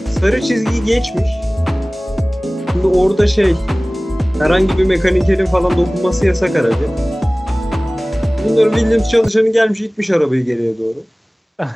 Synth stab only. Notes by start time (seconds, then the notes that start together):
Already playing: D3 A3 B3 C#4 E4
0.30 D3 A3 B3 C#4 F#4
0.41 D3 A3 B3 C#4 E4
0.66 D3 A3 B3 C#4 E4
1.67 E3 A3 B3 C#4 G#4
2.43 E3 A3 B3 C#4 G#4
2.82 E3 A3 B3 C#4 G#4
2.93 E3 A3 B3 C#4 G#4
3.68 E3 G3 B3 C4 G4
4.34 E3 G3 B3 C4 A4
4.44 E3 G3 B3 C4 G4
4.69 E3 G3 B3 C4 G4
5.70 D3 A3 B3 C#4 E4
6.46 D3 A3 B3 C#4 E4
6.86 D3 A3 B3 C#4 E4
6.96 D3 A3 B3 C#4 E4
7.72 C#3 D3 A3 B3 E4
8.37 D3 A3 B3 C#4 F#4
8.48 D3 A3 B3 C#4 E4
8.73 D3 A3 B3 C#4 E4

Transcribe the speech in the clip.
sarı çizgiyi geçmiş. Şimdi orada şey herhangi bir mekanikerin falan dokunması yasak araca. Bunları Williams çalışanı gelmiş itmiş arabayı geriye doğru.